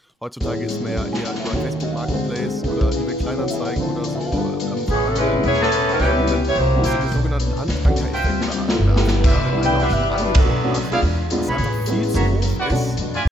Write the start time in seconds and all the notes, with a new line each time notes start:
0.40 A2 E3 G#3 B3 C#4 E4 G#4, kick, open hi-hat
0.45 C#5
0.68 A2 G#3 C#4 E4, closed hi-hat
0.86 F#3 C#4 A4 C#5, open hi-hat
0.96 A2 G#3 C#4 E4, kick, open hi-hat
1.13 G#5, snare
1.25 A2 G#3 C#4 E4 F#5, closed hi-hat
1.35 snare
1.39 E5, open hi-hat
1.44 snare
1.53 D#2 D#3 A3 C#4 F#4 C#5, kick, open hi-hat
1.57 F#4
1.80 D#3 A3 C#4 F#4 D#5, closed hi-hat
1.92 F5
1.97 open hi-hat
2.01 F#5
2.08 D2 D3 G#3 C4 F#4, kick, open hi-hat
2.13 F#4 C5
2.36 D3 G#3 C4, closed hi-hat
2.40 F#4
2.63 C#2 C#3 G#3 B3 E4, kick, open hi-hat
2.68 E4 G#4 B4
2.81 kick
2.91 C#3 B3 E4, closed hi-hat
2.96 G#4
3.08 open hi-hat
3.20 C#3 B3 E4, kick, open hi-hat
3.25 G#4
3.37 E3 B3 F#4 C#5
3.41 C#5
3.48 C#3 B3 E5, closed hi-hat
3.52 E4 G#4
3.65 F#5, open hi-hat
3.76 D2 D3 F3 C4 E4, kick, open hi-hat
3.81 F4 A4 C5
4.04 D3 C4 D5, closed hi-hat
4.08 F4 A4
4.15 E5
4.21 open hi-hat
4.26 F5
4.32 G2 D3 G3 A3 B3 F4, kick, open hi-hat
4.36 F4 A4 B4
4.60 G3 B3 F4 A4, closed hi-hat
4.77 open hi-hat
4.88 A1 E3 A3 B3 C#4 G#4 B4, kick, open hi-hat
5.07 E3 B3 C#4 A4
5.15 G#3 A3 C#4 E4 G#4 B4, closed hi-hat
5.33 G#1 G#3 B3 C#4 E4
5.43 E1 A3 B3 C#4 E4 G#4 C#5, kick, open hi-hat
5.48 B4
5.53 snare
5.62 E3 B3 C#4 A4 B4 C#5 G#5 A5, snare
5.72 A3 C#4 G#4 B4, closed hi-hat
5.89 G3 C#4 E4 B4, open hi-hat
5.99 C#2 C#3 B3 E4 B4 C#5 G5, kick, open hi-hat
6.04 E4 G4
6.18 G3 B3 C#4 E4
6.27 C#3 B3 E4 G4, closed hi-hat
6.44 B3 E4 G4 C#5, open hi-hat
6.55 C2 C3 A#3 E4 G4 C5, kick, open hi-hat
6.59 F#4
6.75 G3 A#3 E4 F#4
6.83 A#1 C3 A#3 E4 A#4 C5 G5, closed hi-hat
6.87 F#4
7.01 open hi-hat
7.12 B1 B3 D4 A4, kick, open hi-hat
7.16 C#5
7.40 B3 D4 A4 C#5, closed hi-hat
7.57 muted upright bass stroke, open hi-hat
7.68 D2 B3 D4 A4 C#5, kick, snare, open hi-hat
7.85 A3 C#4 D4 F#4, kick
7.96 C#2 B3 D4 A4 C#5, closed hi-hat
8.13 F4 C5 E5 G5, open hi-hat
8.24 D2 D3 G3 C4, kick, open hi-hat
8.28 F4
8.41 snare
8.51 D3 G3 C4 F4, closed hi-hat
8.69 A3 B3 E4 F4, snare
8.79 G1 G2 F3 B3 E4
8.96 A3 B3 E4 G4, snare
9.07 G2 F3 B3 E4, snare
9.24 D4 B4 C5 E5, kick, crash
9.34 C2 C3 E3 B3, kick
9.39 D4
9.52 G3 B3 D4 E4
9.63 C3 E3 B3 E4 B4 D5 G5, closed hi-hat
9.67 D4
9.80 D4 G4 B4 C5 E5 F#5, open hi-hat
9.90 G1 C3 E3 B3 D4 G4 B4 E5, kick, open hi-hat
9.95 D4
10.09 B3 E4 G4 D5
10.18 C3 E3 B3 D4 E4 B4, closed hi-hat
10.22 G3 D4
10.35 F#3 B3 D4 A4, kick, ride
10.46 B1 B2 F#3 A3
10.51 D4
10.64 A3 C#4 D4 F#4
10.74 B2 F#3 A3 D4, closed hi-hat
10.91 G#3 B3 D4 E4 F4 G#4 D5 F5, muted upright bass stroke, open hi-hat
11.02 E2 E3 G#3 D4, kick, open hi-hat
11.07 F4
11.30 E3 G#3 B3 D4 F4, closed hi-hat
11.47 B1 G#4 B4 C#5 B5
11.58 A1 A3 C#4 G#4, kick, open hi-hat
11.62 B4
11.86 G#3 A3 B3 C#4 E4 G#4 B4, closed hi-hat
12.03 open hi-hat
12.14 F#1 F#3 G#3 A#3 C#4 E4 F#4 C#5 E5 A#5, kick, open hi-hat
12.18 A#4
12.42 F#3 C#4 E4 A#4, closed hi-hat
12.58 F#4 B4 D5 F#5, muted upright bass stroke
12.70 B1 B2 A3 C#4 D4 F#4, kick, open hi-hat
12.74 F#4
12.97 F2 B2 A3 D4, closed hi-hat
13.02 F#4
13.14 F4 D5 E5 G#5, open hi-hat